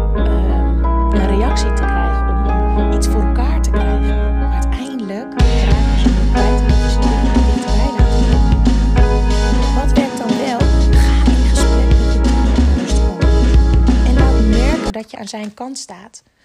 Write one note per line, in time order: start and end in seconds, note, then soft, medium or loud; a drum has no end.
0.00 0.15 G#1 medium
0.00 5.35 G#3 medium
0.00 0.13 A#3 medium
0.00 0.15 B3 medium
0.00 1.27 G#4 medium
0.00 0.17 A#4 loud
0.00 0.31 B4 medium
0.00 0.13 A#5 medium
0.15 4.74 A#1 medium
0.15 1.11 G#3 medium
0.15 0.36 G#3 medium
0.15 5.35 C#4 medium
0.15 1.13 C#4 medium
0.15 2.75 A#4 medium
0.21 1.14 E4 medium
0.50 0.69 C#4 medium
0.84 4.32 E4 medium
1.13 2.74 G#3 medium
1.13 1.34 G#3 medium
1.13 2.76 C#4 medium
1.20 2.77 G5 medium
1.48 1.66 G#3 medium
1.48 1.89 G#4 loud
1.81 1.99 C#4 medium
1.81 2.55 G4 medium
2.46 2.64 G#3 medium
2.46 5.52 G#4 medium
2.76 3.72 G#3 medium
2.76 2.97 G#3 medium
2.76 3.74 C#4 medium
2.82 3.75 E4 medium
3.11 3.29 C#4 medium
3.74 4.73 G#3 medium
3.74 3.95 G#3 medium
3.74 4.74 C#4 medium
3.80 4.76 G5 loud
4.09 4.27 G#3 medium
4.42 4.60 C#4 medium
5.37 6.35 G#1 medium
5.37 10.57 G#3 medium
5.37 5.58 G#3 loud
5.37 6.33 B3 medium
5.37 10.57 B3 medium
5.37 6.34 G#4 medium
5.37 13.18 A#5 medium
5.37 kick loud
5.37 open hi-hat medium
5.37 crash medium
5.43 6.36 A#4 medium
5.58 closed hi-hat soft
5.70 5.91 C#4 medium
5.70 kick medium
5.70 open hi-hat medium
6.04 snare loud
6.04 open hi-hat medium
6.35 7.33 G#1 medium
6.35 6.55 G#3 medium
6.35 7.96 B3 loud
6.35 7.98 G#4 medium
6.35 open hi-hat medium
6.41 7.99 B4 loud
6.69 6.88 G#3 medium
6.69 kick loud
6.69 open hi-hat medium
6.89 closed hi-hat soft
7.02 7.21 C#4 medium
7.02 snare soft
7.02 open hi-hat medium
7.23 snare soft
7.35 7.52 B1 loud
7.35 snare loud
7.35 open hi-hat medium
7.56 snare soft
7.67 7.85 G#1 medium
7.67 7.86 G#3 medium
7.67 open hi-hat medium
7.98 8.95 G#1 medium
7.98 8.18 G#3 loud
7.98 8.94 B3 medium
7.98 8.95 G#4 medium
7.98 kick loud
7.98 open hi-hat medium
8.04 8.97 A#4 medium
8.21 snare soft
8.32 8.51 C#4 medium
8.32 kick medium
8.32 open hi-hat medium
8.52 kick medium
8.65 snare loud
8.65 open hi-hat loud
8.96 9.79 G#1 medium
8.96 9.16 G#3 medium
8.96 10.57 B3 loud
8.96 10.59 G#4 medium
8.96 kick loud
8.96 open hi-hat medium
9.03 10.60 B4 loud
9.30 9.49 G#3 medium
9.30 open hi-hat medium
9.52 snare soft
9.62 9.82 C#4 medium
9.62 open hi-hat medium
9.83 9.95 G#1 medium
9.96 snare loud
9.96 open hi-hat medium
10.29 10.47 G#3 medium
10.29 snare medium
10.29 open hi-hat medium
10.47 closed hi-hat soft
10.59 11.56 A#1 loud
10.59 10.80 G#3 loud
10.59 14.90 G#3 medium
10.59 11.55 C#4 medium
10.59 14.90 C#4 medium
10.59 11.56 E4 medium
10.59 kick loud
10.59 open hi-hat medium
10.65 11.58 G#4 medium
10.81 closed hi-hat soft
10.93 11.12 C#4 medium
10.93 kick loud
10.93 open hi-hat medium
11.26 snare loud
11.26 open hi-hat medium
11.57 12.55 A#1 medium
11.57 11.77 G#3 medium
11.57 13.18 C#4 medium
11.57 13.19 E4 medium
11.57 open hi-hat medium
11.63 13.21 A#4 loud
11.91 12.10 G#3 loud
11.91 kick loud
11.91 open hi-hat medium
12.11 closed hi-hat soft
12.24 12.43 C#4 medium
12.24 snare medium
12.24 open hi-hat medium
12.44 snare soft
12.56 12.74 C#2 loud
12.56 snare loud
12.56 open hi-hat medium
12.77 snare soft
12.89 13.07 A#1 medium
12.89 13.08 G#3 medium
12.89 open hi-hat medium
13.19 14.18 A#1 loud
13.19 13.40 G#3 loud
13.19 14.15 C#4 medium
13.19 14.17 E4 medium
13.19 14.90 G#4 medium
13.19 kick loud
13.19 open hi-hat medium
13.26 14.19 G#4 medium
13.42 snare soft
13.54 13.73 C#4 medium
13.54 kick loud
13.54 open hi-hat medium
13.74 kick medium
13.87 snare loud
13.87 open hi-hat medium
14.17 14.52 A#1 medium
14.17 14.38 G#3 medium
14.17 14.90 C#4 loud
14.17 14.90 E4 medium
14.17 kick loud
14.17 open hi-hat medium
14.23 14.90 A#4 loud
14.52 14.70 G#1 medium
14.52 14.71 G#3 medium
14.52 open hi-hat medium
14.73 snare soft
14.85 14.90 E1 medium
14.85 14.90 C#4 medium
14.85 open hi-hat medium